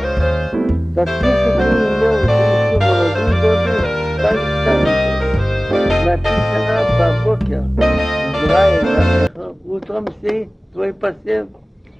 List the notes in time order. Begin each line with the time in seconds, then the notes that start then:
Already playing: C#2
0.02 G#3 C#4 F4 C5
0.17 D#2 G#3 C#4 F4 C5
0.52 G3 A3 B3 C4 E4, muted upright bass stroke
0.69 E2
1.07 A3 E4 G4 C5
1.21 C2 B3 E4 G4 D5
1.56 F#3 A3 C4 D4 F#4 C5
1.72 D2
2.11 A3 D4 F#4 C5
2.23 A2
2.28 C4 F#4 A4 D5
2.75 G2
2.81 D4 G4 A#4 F5
3.14 A3 D4 F4 C5
3.27 F2
3.31 A#3 F4 G4 D5
3.66 A3 D4 F4 C5
3.79 D#2
3.83 G3 D4 F4 A#4
4.18 A3 D4 F4 C5
4.31 D2 A#3 F4 G4 D5
4.67 A#3 C4 D4 D#4 G4
4.83 C2 C4 G4 A#4 D#5
5.20 G3 C4 D#4 A#4
5.34 G1
5.38 A#3 D#4 G4 C5
5.69 A3 C4 D#4 F4 G4, muted upright bass stroke
5.73 A#3 D#4 G4 D5
5.86 F1 F4
5.90 C4 A4 D#5
6.25 C4 F4 A4 D#5
6.37 A1
6.76 A#3 F4 A4 D5
6.89 A#1
7.41 C2
7.77 A#3 C4 D4 F4 A4
7.82 C4 F4 A4 D#5
7.93 D2
7.98 C4 F4 A4 D#5
8.34 A#3 F4 A4 D5
8.46 D#2 A#3 F4 A4 D5
8.81 A3 A#3 C4 D4 F4 A4 C5, muted upright bass stroke
8.97 F2 A3 D4 F4 C5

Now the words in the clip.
Так если ты имел ученики в молодые годы, ставь в старые годы. Написано Бабокер, зрая зареха, утром сей твой посев,